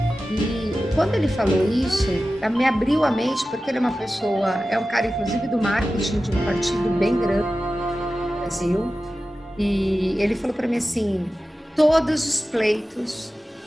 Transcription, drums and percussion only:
0.18 snare soft
0.18 ride medium
0.37 snare loud
0.37 ride medium
0.73 snare soft
0.73 ride medium
0.91 kick loud
0.91 snare soft
0.91 ride medium
1.27 kick medium
1.27 snare soft
1.27 ride medium
1.47 snare loud
1.47 ride medium
1.82 snare soft
1.82 ride medium
2.00 kick loud
2.00 snare soft
2.00 crash medium
2.00 ride medium
5.26 snare medium
5.62 snare medium
5.79 kick medium
5.79 snare medium
5.79 mid tom medium
5.97 snare medium
6.15 kick medium
6.32 kick loud
6.32 crash medium

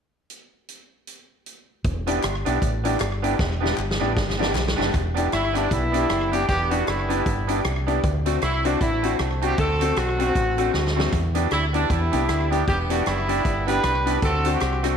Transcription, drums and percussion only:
0.30 closed hi-hat medium
0.69 closed hi-hat medium
1.07 closed hi-hat medium
1.46 closed hi-hat medium
1.84 kick loud
1.84 closed hi-hat medium
2.07 closed hi-hat medium
2.23 cross-stick loud
2.23 clap medium
2.23 closed hi-hat medium
2.46 closed hi-hat medium
2.62 kick loud
2.62 closed hi-hat medium
2.85 closed hi-hat medium
3.00 cross-stick loud
3.00 clap medium
3.00 closed hi-hat medium
3.24 closed hi-hat medium
3.39 kick loud
3.39 snare medium
3.66 snare medium
3.78 clap medium
3.91 snare medium
4.17 kick loud
4.17 snare medium
4.30 snare medium
4.42 snare medium
4.55 snare medium
4.55 clap medium
4.68 snare medium
4.81 snare medium
4.94 kick loud
4.94 closed hi-hat medium
5.17 closed hi-hat medium
5.32 cross-stick loud
5.32 closed hi-hat medium
5.55 cross-stick medium
5.55 closed hi-hat medium
5.71 kick loud
5.71 closed hi-hat medium
5.94 closed hi-hat medium
6.10 cross-stick loud
6.10 closed hi-hat medium
6.33 closed hi-hat medium
6.49 kick loud
6.49 closed hi-hat medium
6.71 closed hi-hat medium
6.87 cross-stick loud
6.87 closed hi-hat medium
7.10 closed hi-hat medium
7.26 kick loud
7.26 closed hi-hat medium
7.49 closed hi-hat medium
7.65 cross-stick loud
7.65 closed hi-hat medium
7.88 closed hi-hat medium
8.03 kick loud
8.03 closed hi-hat medium
8.26 closed hi-hat medium
8.41 cross-stick loud
8.41 closed hi-hat medium
8.65 closed hi-hat medium
8.81 kick loud
8.81 closed hi-hat medium
9.03 closed hi-hat medium
9.19 cross-stick loud
9.19 closed hi-hat medium
9.42 closed hi-hat medium
9.58 kick loud
9.58 closed hi-hat medium
9.81 closed hi-hat medium
9.96 cross-stick loud
9.96 closed hi-hat medium
10.20 closed hi-hat medium
10.35 kick loud
10.35 closed hi-hat medium
10.58 closed hi-hat medium
10.74 snare medium
10.87 snare medium
11.00 snare loud
11.12 kick loud
11.12 closed hi-hat medium
11.35 closed hi-hat medium
11.51 cross-stick loud
11.51 closed hi-hat medium
11.74 closed hi-hat medium
11.90 kick loud
11.90 closed hi-hat medium
12.13 closed hi-hat medium
12.29 cross-stick loud
12.29 closed hi-hat medium
12.52 closed hi-hat medium
12.67 kick loud
12.67 closed hi-hat medium
12.90 closed hi-hat medium
13.06 cross-stick loud
13.06 closed hi-hat medium
13.29 closed hi-hat medium
13.45 kick loud
13.45 closed hi-hat medium
13.68 closed hi-hat medium
13.83 cross-stick loud
13.83 closed hi-hat medium
14.07 closed hi-hat medium
14.22 kick loud
14.22 closed hi-hat medium
14.45 closed hi-hat medium
14.60 cross-stick loud
14.60 closed hi-hat medium
14.84 cross-stick medium
14.84 closed hi-hat medium

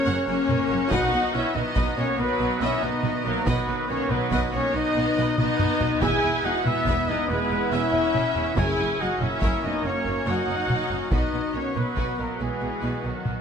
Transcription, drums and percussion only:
0.49 taiko mid medium
0.91 taiko loud
1.55 taiko mid soft
1.76 taiko medium
3.04 taiko mid medium
3.46 taiko loud
4.10 taiko mid medium
4.32 taiko medium
5.38 taiko mid medium
5.59 taiko low-mid medium
5.81 taiko low loud
6.02 taiko loud
6.66 taiko mid medium
6.87 taiko medium
8.15 taiko mid medium
8.57 taiko loud
9.21 taiko mid soft
9.42 taiko medium
10.70 taiko mid medium
11.12 taiko medium
11.76 taiko mid soft
11.97 taiko medium
13.25 taiko mid soft

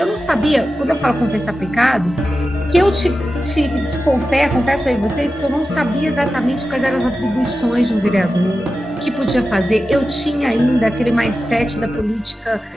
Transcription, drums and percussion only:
0.28 kendang slap soft
0.43 kendang high medium
0.43 kendang low soft
0.58 kendang slap soft
0.87 kendang slap soft
1.15 kendang slap soft
2.18 kendang low medium
2.62 kendang slap soft
2.76 kendang high medium
2.76 kendang low medium
2.91 kendang slap soft
3.20 kendang slap soft
3.93 kendang high soft
3.93 kendang low soft
4.21 kendang high soft
4.51 kendang low medium
4.95 kendang slap soft
5.10 kendang high medium
5.10 kendang low medium
5.25 kendang slap soft
5.54 kendang slap soft
6.26 kendang high soft
6.26 kendang low medium
6.56 kendang low soft
6.86 kendang low medium
7.30 kendang slap soft
7.45 kendang high medium
7.45 kendang low medium
7.60 kendang slap soft
7.90 kendang slap soft
8.66 kendang high soft
8.66 kendang low soft
8.97 kendang high soft
8.97 kendang low soft
9.28 kendang high medium
9.28 kendang low medium
9.45 kendang slap soft
9.92 kendang high soft
9.92 kendang low medium
10.08 kendang slap soft
10.41 kendang slap soft
11.07 kendang slap soft
11.25 kendang high medium
11.25 kendang low soft
11.41 kendang slap soft
11.59 kendang low soft
11.76 kendang slap soft
11.94 kendang high soft

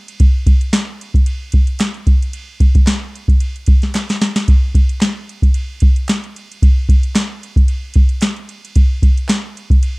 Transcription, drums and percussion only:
0.08 ride medium
0.20 kick loud
0.20 ride medium
0.47 kick loud
0.47 ride medium
0.61 ride medium
0.73 snare loud
0.73 clap medium
0.73 ride medium
1.01 ride medium
1.14 kick medium
1.14 ride soft
1.26 ride medium
1.52 kick medium
1.52 ride medium
1.67 ride soft
1.79 snare loud
1.79 clap medium
1.79 ride medium
1.94 ride soft
2.07 kick loud
2.07 ride medium
2.22 ride medium
2.33 ride medium
2.60 kick loud
2.60 ride medium
2.75 kick loud
2.75 ride medium
2.87 snare loud
2.87 clap medium
2.87 ride medium
3.16 ride soft
3.28 kick loud
3.28 ride soft
3.40 ride medium
3.56 ride soft
3.66 kick loud
3.66 ride medium
3.82 snare soft
3.82 ride soft
3.94 snare medium
3.94 clap medium
3.94 ride medium
4.09 snare medium
4.09 ride soft
4.21 snare medium
4.21 ride medium
4.36 snare loud
4.36 ride medium
4.48 kick loud
4.48 ride medium
4.75 kick medium
4.75 ride medium
4.89 ride medium
5.01 snare loud
5.01 clap medium
5.01 ride medium
5.29 ride soft
5.42 kick medium
5.42 ride soft
5.54 ride medium
5.80 kick loud
5.80 ride medium
5.96 ride soft
6.08 snare loud
6.08 clap medium
6.08 ride medium
6.24 ride soft
6.36 ride medium
6.52 ride medium
6.62 kick loud
6.62 ride medium
6.89 kick loud
6.89 ride medium
7.03 ride medium
7.15 snare loud
7.15 clap medium
7.15 ride medium
7.43 ride medium
7.56 kick medium
7.56 ride soft
7.68 ride medium
7.94 kick loud
7.94 ride medium
8.09 ride soft
8.21 snare loud
8.21 clap medium
8.21 ride medium
8.36 ride soft
8.49 ride medium
8.65 ride medium
8.76 kick loud
8.76 ride medium
9.03 kick loud
9.03 ride medium
9.18 ride soft
9.29 snare loud
9.29 clap medium
9.29 ride medium
9.57 ride medium
9.70 kick loud
9.70 ride soft
9.83 ride medium

